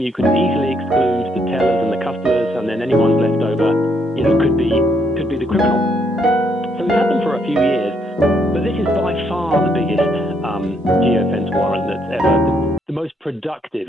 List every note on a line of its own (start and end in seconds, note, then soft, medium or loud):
0.19 2.90 F#2 soft
0.19 1.34 F#3 soft
0.19 2.92 A#3 soft
0.19 1.55 C#5 medium
0.19 0.89 D#5 medium
0.24 2.93 D#4 medium
0.24 0.88 G#5 medium
0.90 1.59 A#4 medium
0.90 2.22 D#5 medium
0.90 1.55 F#5 medium
1.35 2.90 F#3 soft
1.35 2.92 C#4 soft
1.60 2.25 A#4 medium
1.60 2.88 C#5 medium
1.60 2.22 F5 medium
2.25 2.88 A#4 medium
2.25 2.93 D#5 medium
2.91 4.24 A#2 soft
2.91 4.24 E3 soft
2.91 4.25 G#3 soft
2.91 3.59 C#4 soft
2.91 3.59 E4 soft
2.91 4.20 G#4 medium
2.91 3.54 C#5 medium
3.59 4.22 C#4 soft
3.59 4.22 E4 soft
3.59 4.21 A#4 medium
4.19 5.53 D#2 soft
4.19 5.55 C#3 soft
4.24 5.57 G3 soft
4.24 4.29 E4 medium
4.24 4.72 G4 medium
4.24 4.34 C#5 medium
4.30 4.72 E4 soft
4.71 5.54 E4 soft
4.71 5.54 G4 soft
4.71 5.32 C#5 medium
5.51 8.17 G#2 soft
5.51 6.85 F#3 soft
5.59 8.23 B3 soft
5.59 6.22 B4 medium
5.59 6.86 D#5 medium
5.59 6.22 G#5 medium
6.18 6.23 F5 medium
6.24 6.90 A#4 medium
6.24 6.90 B4 medium
6.24 6.85 F#5 medium
6.87 8.19 F#3 soft
6.87 8.20 G#3 soft
6.87 7.57 F5 medium
6.91 8.17 A#4 medium
6.91 7.55 B4 medium
7.56 8.17 F#4 medium
7.56 8.17 B4 medium
7.56 8.23 D#5 medium
8.18 10.87 E2 soft
8.18 9.51 D3 soft
8.18 9.53 F#3 soft
8.18 9.49 F#4 soft
8.18 8.89 D5 medium
8.23 10.89 G#3 soft
8.23 8.87 G#4 soft
8.86 9.99 G#4 soft
8.86 9.51 B4 soft
8.86 9.48 E5 medium
9.51 10.88 D3 soft
9.51 10.89 E3 soft
9.51 10.89 F#3 soft
9.51 10.84 B4 medium
9.51 9.97 D5 medium
9.51 9.99 F#5 medium
9.98 10.84 F#4 soft
9.98 10.85 G#4 soft
9.98 10.63 D5 medium
10.85 12.22 F#2 soft
10.85 12.23 C#3 soft
10.85 11.53 C#5 soft
10.85 11.57 F#5 medium
10.89 12.26 F3 soft
10.89 12.20 A#4 soft
10.95 12.27 A#3 soft
11.52 12.19 C#5 soft
11.52 12.19 F5 soft
11.52 12.24 G#5 medium
12.20 12.78 D#2 soft
12.20 12.78 C#5 medium
12.20 12.78 A#5 medium
12.24 12.78 C#3 soft
12.24 12.78 G3 soft
12.24 12.78 E4 soft
12.24 12.78 G5 medium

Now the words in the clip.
You can easily exclude the tellers and the customers, and then anyone's left over, you know, could be could be the criminal. So we've had them for a few years. But this is by far the biggest um, geofence warrant that's ever the, the, most productive.